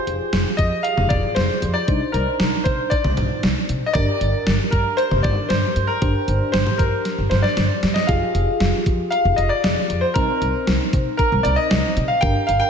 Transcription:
Already playing: F4 G4 G#4 C5
0.07 F1, closed hi-hat
0.33 F1, snare, closed hi-hat
0.57 F2 D#5, kick, closed hi-hat
0.83 F5, closed hi-hat
0.97 F1, mid tom
1.09 F1 D5, kick, closed hi-hat, mid tom
1.35 F1 C5, snare, closed hi-hat
1.62 F2, closed hi-hat
1.74 D5
1.88 C2 D4 D#4 C5, kick, closed hi-hat
2.12 C2 A#4, closed hi-hat
2.40 C2, snare, closed hi-hat
2.64 C3 C5, kick, closed hi-hat
2.90 D5, kick, closed hi-hat
3.04 C2, mid tom
3.17 C2, closed hi-hat, mid tom
3.43 C2, snare, closed hi-hat
3.69 C3, closed hi-hat
3.86 D#5
3.93 G1 D4 G4 A#4 D5, kick, closed hi-hat
4.21 G1, closed hi-hat
4.47 G1, snare, closed hi-hat
4.71 G2 A#4, kick, closed hi-hat
4.97 C5, closed hi-hat
5.11 G1, mid tom
5.23 G1 D5, kick, closed hi-hat, mid tom
5.49 G1 C5, snare, closed hi-hat
5.76 G2, closed hi-hat
5.87 A#4
6.02 G1 D4 G4 C5, kick, closed hi-hat
6.28 G1, closed hi-hat
6.52 G1 C5, snare, closed hi-hat
6.67 mid tom
6.78 G2 A#4, kick, closed hi-hat
7.05 snare, closed hi-hat
7.18 G1
7.30 G1 C5, snare, closed hi-hat
7.42 D5, snare
7.57 G1, snare, closed hi-hat
7.83 G2, snare, closed hi-hat
7.94 D#5, snare
8.07 F1 F4 G4 G#4 F5, kick, closed hi-hat
8.35 F1, closed hi-hat
8.60 F1, snare, closed hi-hat
8.86 F2, kick, closed hi-hat
9.10 F5, closed hi-hat
9.25 F1
9.36 F1 D#5, closed hi-hat
9.49 D5
9.64 F1, snare, closed hi-hat
9.90 F2, closed hi-hat
10.01 C5
10.14 C2 C4 D#4 A#4 C5, kick, closed hi-hat
10.41 C2, closed hi-hat
10.67 C2, snare, closed hi-hat
10.93 C3, kick, closed hi-hat
11.17 A#4, kick, closed hi-hat
11.32 C2
11.43 C2 D5, closed hi-hat
11.56 D#5
11.71 C2, snare, closed hi-hat
11.97 C3, closed hi-hat
12.08 F5
12.21 G1 D4 G4 A#4 G5, kick, closed hi-hat
12.47 G1 F5, closed hi-hat
12.60 G5

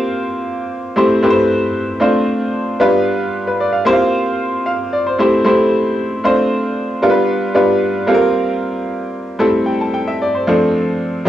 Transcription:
Already playing: A#3 C4 F4 G4 C5
0.96 A3 C4 E4 G4 C5
1.22 A3 C4 E4 G4 B4
1.30 C5
2.00 A3 C4 D4 F4 C5
2.80 G3 B3 D4 F4 B4
3.48 B4
3.61 D5
3.73 F5
3.85 A#3 C4 E4 G4 C5
3.93 F4
4.66 F5
4.93 D5
5.07 C5
5.18 A3 C4 E4 G4 C5
5.45 A3 C4 E4 G4 C5
6.24 A3 C4 D4 F4 C5
7.02 G3 B3 D4 F4 A#4
7.10 B4
7.54 G3 B3 D4 F4 B4
8.07 G3 A#3 C4 F4 A4
8.14 A#4
9.39 G3 A3 C4 E4 A4
9.66 G5
9.81 A5
9.94 G5
10.07 E5
10.22 D5
10.35 C5
10.47 F3 A3 C4 D4 A4
11.25 F3 G3

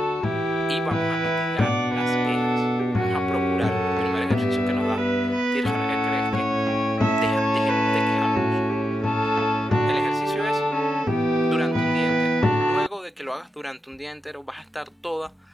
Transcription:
Already playing: D3 F#4 A4 A5
0.23 E3 E4 G4 G5, frame drum
0.91 E4 B4 G5, frame drum
1.25 frame drum
1.59 B2 D4 D5 F#5, frame drum
1.94 B4
2.27 A4
2.79 G4
2.94 F#2 C#4 F#4 F#5, frame drum
3.29 G4
3.62 C#4 A4 F#5, frame drum
3.97 frame drum
4.30 G2 B3 G4 E5, frame drum
4.80 A4
4.97 B3 B4 E5
5.31 B4
5.65 A2 C#4 A4 F#5, frame drum
6.33 C#4 C#5 F#5, frame drum
6.67 G5, frame drum
7.00 C#4 E5 A5, frame drum
7.35 C#5
7.68 B4
8.19 A4
8.36 F#4, frame drum
8.69 G4
9.04 C#4 A4 A5, frame drum
9.37 frame drum
9.71 D3 D4 F#4 A5, frame drum
10.22 G4
10.39 D4 A4 A5
10.72 C#4 A4
11.07 E3 B3 G4 G5, frame drum
11.74 B3 B4 G5, frame drum
12.09 frame drum
12.42 D3 D4 F#4 A5, frame drum

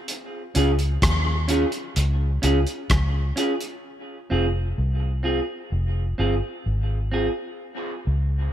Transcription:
0.08 closed hi-hat
0.55 C#2 C#4 F4 G#4, closed hi-hat
0.79 closed hi-hat
1.02 D#2, kick, cross-stick, closed hi-hat
1.25 muted clean electric guitar stroke
1.48 C#4 F4 G#4, closed hi-hat
1.72 closed hi-hat
1.96 C#2, closed hi-hat
2.42 C#2 C#4 F4 G#4, closed hi-hat
2.67 closed hi-hat
2.90 C#2, kick, cross-stick, closed hi-hat
3.36 C#4 F4 G#4, closed hi-hat
3.61 closed hi-hat
4.30 F1 C4 F4 G#4
4.78 C2
5.00 muted clean electric guitar stroke
5.23 C4 F4 G#4
5.72 F1
6.18 G1 C4 F4 G#4
6.66 G#1
7.12 C4 F4 G#4
8.07 C#2

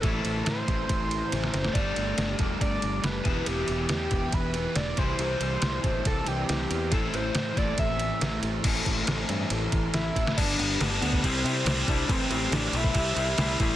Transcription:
Already playing: E4
0.01 A1 A2 E3 A3 C4 E4 A4 C5 A5, kick, ride
0.05 C4 E4
0.25 A1, ride
0.44 A2 C5, snare, ride
0.67 A1 A2 E3 A3 C4 E4, kick, ride
0.88 A1 C5, kick, ride
1.11 ride
1.31 A1 A2 E3 A3 C4 E4, snare, ride
1.44 snare
1.53 F#1 C5, snare, ride
1.65 snare
1.73 G1 G3 A3 D4 G4 D5, kick, ride
1.77 G4
1.96 G1, ride
2.18 G1, snare, ride
2.38 E1 G3 A3 D4 G4, kick, ride
2.61 G1 D5, kick, ride
2.82 G1, ride
3.02 F#1 G3 A3 D4 G4 B4, snare, ride
3.23 E1 E3 B3 E4 G4 E5 B5, kick, ride
3.27 G4
3.37 snare
3.46 E1 G4, ride
3.68 E1, ride
3.89 E2 E3 B3 E4 G4, snare, ride
4.11 E1, kick, ride
4.32 E1 B4, kick, ride
4.54 E3 B3 E4 G4, ride
4.76 E1 D5, snare, ride
4.96 C2 C3 E3 G3 C4 E4 C5 D5 C6, kick, ride
5.19 C2, ride
5.40 C2, ride
5.62 C2 C3 E3 G3 C4 E4, snare, ride
5.84 A1, kick, ride
6.05 C2 A4, kick, ride
6.26 C2 C3 E3 G3 C4 E4 G4, ride
6.49 C2 G4, snare, ride
6.71 E2, ride
6.90 A1 A2 E3 A3 C4 E4 A4 E5, kick, ride
7.13 A1 C5, ride
7.35 A2, snare, ride
7.56 A1 A2 E3 A3 C4 E4 D5, kick, ride
7.78 A1 E5, kick, ride
7.99 ride
8.20 A1 A2 E3 A3 C4 E4, snare, ride
8.43 A1, ride
8.64 A1 A2 E3 A3 C4 E4 A4 E5 C6, kick, crash, ride
8.86 A1, kick, ride
9.07 A1, snare, ride
9.29 G2, ride
9.50 A1, ride
9.72 A1, kick, ride
9.94 A1 E4, snare, ride
10.14 A1 A2 E3 A3 C4 E4, kick, ride
10.27 snare
10.36 G1 G2 D3 G3 B3 D4 G4 D5 B5, kick, crash
10.59 G1 G2 D3 G3 B3 D4, crash
10.80 G1 G2 D3 G3 B3 D4, snare, crash
11.01 D2 G2 D3 G3 B3 D4, crash
11.13 kick
11.20 C2 C3 C4 E4 C5 A5, kick, crash
11.25 G3 C4 E4
11.44 C3 G3 C4 E4, crash
11.65 C2 C3 G3 C4 E4, snare, crash
11.88 C2 C3 G3 C4 D4 E4, kick, crash
12.07 A1 A2 E3 A3 C4 E4 G4, kick, crash
12.29 A1 A2 E3 A3 C4 E4, crash
12.50 A1 A2 E3 A3 C4 D4 E4, snare, crash
12.72 B1 A2 E3 A3 C4 E4, crash
12.76 E4
12.84 kick
12.92 C2 C3 G3 C4 E4 C5 A5, kick, crash
13.15 C2 C3 G3 C4 E4, crash
13.36 C2 C3 G3 C4 E4, snare, crash
13.58 A1 C3 G3 C4 E4, kick, crash

